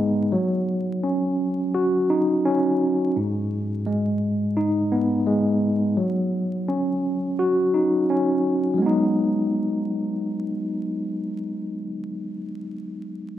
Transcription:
tine electric piano
Already playing: G#3 B3 D#4
0.32 F#3
1.04 C#4
1.74 F#4
2.10 D#4
2.45 C#4
3.16 G#2
3.86 G#3
4.57 D#4
4.92 B3
5.27 G#3
5.97 F#3
6.68 C#4
7.39 F#4
7.74 D#4
8.10 C#4
8.74 F#3
8.78 G#3
8.82 B3
8.86 D#4

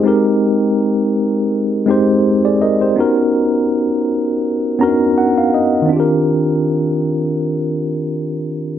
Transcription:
tine electric piano
Already playing: G#4
0.03 G#3 C4 D#4 G4
0.08 A#4
1.86 G#3 C4 D#4 G4
1.91 C5
2.45 G#4 D5
2.62 A#4 D#5
2.81 G4 C5
2.96 B3 C#4 D#4 F#4
3.00 A#4
4.79 B3 C#4 D4 F#4 A#5
4.83 A#4
4.88 D#4
5.18 F#5
5.38 F5
5.54 D#5
5.82 D#3 C4
5.89 D4 F4
5.96 G4 A#4

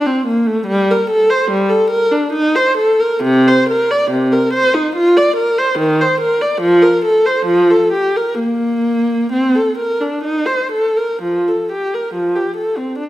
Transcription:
viola
0.06 C4
0.27 A#3
0.47 A3
0.67 G3
0.91 A#4
1.10 A4
1.30 C5
1.51 G3
1.69 A4
1.91 A#4
2.12 D4
2.33 D#4
2.56 C5
2.77 A4
3.00 A#4
3.24 C3
3.48 C5
3.69 A#4
3.91 D5
4.11 C3
4.32 A#4
4.54 C5
4.74 D#4
4.96 F4
5.17 D5
5.37 A#4
5.58 C5
5.79 D#3
6.01 C5
6.21 A#4
6.42 D5
6.61 F3
6.82 A#4
7.05 A4
7.26 C5
7.46 F3
7.70 A4
7.93 G4
8.17 A#4
8.39 A#3
9.33 C4
9.56 A4
9.78 A#4
10.01 D4
10.24 D#4
10.46 C5
10.72 A4
10.97 A#4
11.23 F3
11.48 A4
11.72 G4
11.94 A#4
12.15 F3
12.36 G4
12.57 A4
12.77 C4
12.99 D4

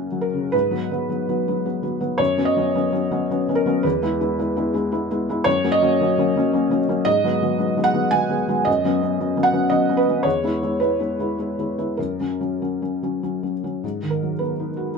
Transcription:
felt piano
Already playing: F#2 C#3 F#3 A#3 C#4 F#4 A#4
0.12 F#3
0.21 A#4
0.33 C#3
0.52 G#2 B4
0.71 F#3 B3
0.91 F#3 B3
1.09 F#3 B3
1.29 F#3 B3
1.48 F#3 B3
1.65 F#3 B3
1.83 F#3 B3
2.00 F#3 B3
2.18 F#2 C#5
2.37 F#3 B3 C#4
2.45 D#5
2.57 F#3 B3 C#4
2.75 F#3 B3 C#4
2.92 F#3 B3 C#4
3.11 F#3 B3 C#4
3.31 F#3 B3 C#4
3.49 F#3 B3 C#4
3.55 A#4
3.66 F#3 B3 C#4
3.83 E2 B4
4.02 G#3 B3 E4
4.21 G#3 B3 E4
4.39 G#3 B3 E4
4.56 G#3 B3 E4
4.73 G#3 B3 E4
4.92 G#3 B3 E4
5.11 G#3 B3 E4
5.29 G#3 B3 E4
5.44 F#2 C#5
5.64 F#3 A#3 C#4
5.72 D#5
5.82 F#3 A#3 C#4
6.01 F#3 A#3 C#4
6.18 F#3 A#3 C#4
6.36 F#3 A#3 C#4
6.53 F#3 A#3 C#4
6.70 F#3 A#3 C#4
6.89 F#3 A#3 C#4
7.05 G#2 D#5
7.24 F#3 G#3 B3
7.42 F#3 G#3 B3
7.58 F#3 G#3 B3
7.77 F#3 G#3 B3
7.84 F#5
7.94 F#3 G#3 B3
8.11 F#3 G#3 B3 G#5
8.29 F#3 G#3 B3
8.48 F#3 G#3 B3
8.65 F#2 D#5
8.84 F#3 B3 C#4
9.02 F#3 B3 C#4
9.20 F#3 B3 C#4
9.37 F#3 B3 C#4
9.43 F#5
9.53 F#3 B3 C#4
9.70 F#3 B3 C#4 D#5
9.89 F#3 B3 C#4
9.97 B4
10.08 F#3 B3 C#4
10.23 E2 C#5
10.43 G#3 B3 E4
10.63 G#3 B3 E4
10.80 G#3 B3 E4 B4
11.00 G#3 B3 E4
11.19 G#3 B3 E4
11.38 G#3 B3 E4
11.59 G#3 B3 E4
11.78 G#3 B3 E4
11.97 F#2 A#4
12.20 F#3 C#4
12.41 F#3 C#4
12.62 F#3 C#4
12.82 F#3 C#4
13.03 F#3 C#4
13.23 F#3 C#4
13.43 F#3 C#4
13.64 F#3 C#4
13.84 G#2
14.02 D#3
14.10 A#4
14.23 F#3
14.39 B3 B4
14.60 D#4
14.77 F#4

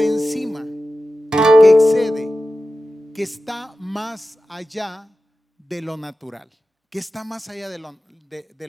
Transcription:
guzheng
Already playing: D3 A4 B4 D5 E5 F#5
1.32 D3
1.37 A3
1.42 D4 D5

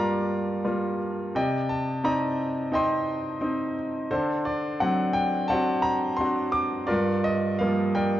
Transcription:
grand piano
Already playing: G2 G3 A#3 F4 A#4 D5 F5 A5 A#5
0.65 G3 A#3 F4
1.35 C3 D5 D#5 G5
1.69 A5
2.04 C4 D#4 D5 D#5 A#5
2.72 C4 D#4 D#5 G5 C6
3.41 C4 D#4
4.11 D3 D4 A4 C5
4.45 D5
4.80 F#3 C4 D4 F#5
5.13 G5
5.48 C4 D4 C5 F#5 A5
5.52 F#4
5.82 A#5
6.17 C4 D4 C6
6.21 F#4
6.52 D6
6.87 F4 A#4 D5
6.91 G2
7.24 D#5
7.59 F3 G3 A#3 F5
7.95 A#4 D5 G5

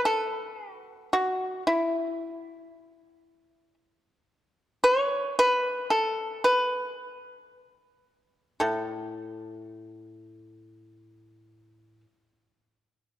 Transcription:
pipa
0.05 A4
0.74 F#4
1.13 F#4
1.67 E4
4.84 C#5
5.39 B4
5.90 A4
6.44 B4
8.60 A2 A4

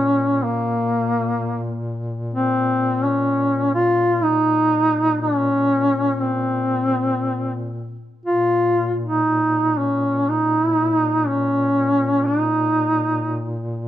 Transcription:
duduk
Already playing: A#2 C#4
0.44 A#3
2.34 C4
3.05 C#4
3.74 F4
4.23 D#4
5.21 C#4
6.22 C4
8.25 A#2 F4
9.04 D#4
9.77 C#4
10.29 D#4
11.28 C#4
12.26 D#4

